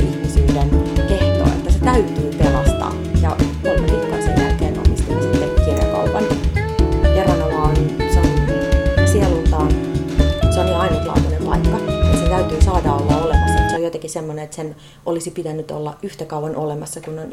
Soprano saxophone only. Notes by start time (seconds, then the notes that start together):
0.98 C#5
1.21 D5
2.44 C#5
2.68 E5
3.65 C#5
3.79 A#4
3.90 B4
4.04 A#4
4.12 G#4
4.28 F#4
4.39 G#4
5.10 B4
5.57 D#5
6.06 B4
6.56 A4
7.04 D5
7.51 A4
8.00 A4
8.48 C#5
8.97 D5
10.19 D5
10.41 E5
11.65 B4
11.88 D#5
13.11 E5
13.33 G#5